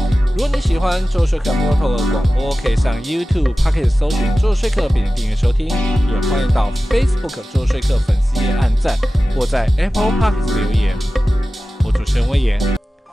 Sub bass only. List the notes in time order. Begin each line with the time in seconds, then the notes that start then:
Already playing: E1
0.65 D1
2.66 E1
3.31 A1
3.57 G1
3.84 E1
4.90 D1
6.91 E1
7.56 A1
7.82 G1
8.09 E1
9.15 D1
11.16 E1
11.80 A1
12.07 G1
12.33 E1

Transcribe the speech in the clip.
如果你喜欢桌游说客 MeepleTalk 广播，可以上 YouTube、Podcast 搜寻桌游说客，并且订阅收听。也欢迎到 Facebook 桌游说客粉丝页按赞，或在 Apple Podcast 留言。我主持人威爷，